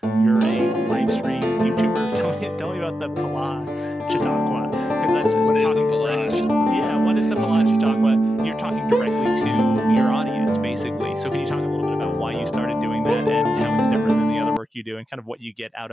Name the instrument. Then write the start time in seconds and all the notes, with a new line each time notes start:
steel-string acoustic guitar
0.03 A2 A3
0.35 G3
0.41 C#4 F4
0.55 E3 C#4
0.60 F4
0.74 C#4 F4
0.90 A3 C4
1.07 E2 A3 C4
1.23 A3 C4
1.41 F3 A3
1.59 F3 A3
1.77 F3 A3
1.95 B3
2.12 G2 D3
2.43 D3
2.64 D3
3.16 D3 F4
3.67 D3 D4
4.00 D4
4.09 F4
4.20 D2 D3 F#3 C4 D4
4.72 D3 C4
4.90 D4
5.08 F4
5.23 A2 A4
5.76 D3
6.09 C4
6.27 D2
6.33 F4
6.49 D4
6.61 F#3
6.66 C4
6.82 D3 A3
7.35 A2 A3 C#4 G4
7.66 G4
7.85 A3
8.38 D2 D4
8.71 A3
8.91 D3 C5
9.07 A4
9.25 F4
9.41 A2 D4
9.59 C4
9.75 D3 A3
9.95 D3 C4
10.28 A3
10.47 G2 D3
10.80 D3
11.00 D3 G4
11.31 F4
11.50 D3
11.83 G4
12.02 F2
12.34 E2
12.53 D2 D4
13.05 D3 C5
13.26 A4
13.45 F4
13.57 A2
13.61 D4
13.79 C4
13.91 D3 A3
14.09 D3 D4
14.42 A3